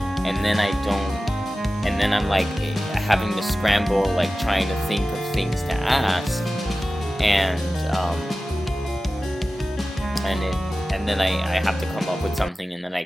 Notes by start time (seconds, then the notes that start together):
0.00 F#2 C#4
0.17 F#3, kick, closed hi-hat
0.36 F#2 D#4, kick, closed hi-hat
0.54 C#4, snare, closed hi-hat
0.72 C#2 C#4, kick, snare, closed hi-hat
0.90 F4, snare, closed hi-hat
1.09 A#3, closed hi-hat
1.27 G#2 C4 D#4, kick, closed hi-hat
1.46 D#4, snare, closed hi-hat
1.56 G#3
1.65 G#2, kick, closed hi-hat
1.83 D#2 A#3 C4, kick, snare, closed hi-hat
2.02 G#2 C4, kick, snare, closed hi-hat
2.20 D#2 D#3 D#4, kick, closed hi-hat
2.39 C4, snare, closed hi-hat
2.57 G#2 C4, kick, snare, closed hi-hat
2.76 D#3 D#4, snare, closed hi-hat
2.94 G#2, kick, snare, closed hi-hat
3.12 F#2 F#3 F#4, kick, closed hi-hat
3.31 F#4, snare, closed hi-hat
3.41 G#3
3.49 F#2, kick, closed hi-hat
3.68 F#2 A#3 C#4, kick, closed hi-hat
3.86 F#3, kick, closed hi-hat
4.05 F#2 A#3 D#4, kick, snare, closed hi-hat
4.23 C#4, snare, closed hi-hat
4.42 C#2 C#4, kick, snare, closed hi-hat
4.60 D#3 F4, snare, closed hi-hat
4.79 closed hi-hat
4.97 A#1 D3 F4, kick, closed hi-hat
5.15 F4, closed hi-hat
5.34 A#2, kick, closed hi-hat
5.52 F2 D4, kick, closed hi-hat
5.71 A#1, kick, closed hi-hat
5.90 F2 D#4, kick, snare, closed hi-hat
6.08 D4, snare, closed hi-hat
6.26 A#2 F3 D4, kick, snare, closed hi-hat
6.45 F4, snare
6.58 snare
6.65 A#1 D#3
6.70 snare
6.82 D#2 F#4, kick, closed hi-hat
7.00 C#3 F#4, snare, closed hi-hat
7.19 D#2, kick, closed hi-hat
7.37 C#4, closed hi-hat
7.57 F3, snare, closed hi-hat
7.74 D#3 D#4, closed hi-hat
7.92 C#4, snare, closed hi-hat
8.11 C#3 C#4, snare, closed hi-hat
8.30 F4, snare, closed hi-hat
8.49 D#2 B2, closed hi-hat
8.67 C#2 C#3 F4, kick, closed hi-hat
8.85 A#2 F4, closed hi-hat
9.05 C#2 G#2, kick, closed hi-hat
9.22 B2 C#4, closed hi-hat
9.42 C#2, kick, snare, closed hi-hat
9.59 C#2 D#4, kick, closed hi-hat
9.77 C#4, snare, closed hi-hat
9.97 C#2 G#3 C#4, kick, closed hi-hat
10.15 F4, snare, closed hi-hat
10.34 F#3, closed hi-hat
10.52 D#2 F#4, kick, closed hi-hat
10.70 D#3 F#4, snare, closed hi-hat
10.89 D#2, kick, closed hi-hat
11.07 C#4, closed hi-hat
11.27 F#3, closed hi-hat
11.45 F3 D#4, closed hi-hat
11.64 C#4, snare, closed hi-hat
11.82 D#3 C#4, closed hi-hat
12.01 F4, snare, closed hi-hat
12.19 D#2 C#3, closed hi-hat
12.37 C#2 F3 F4, kick, closed hi-hat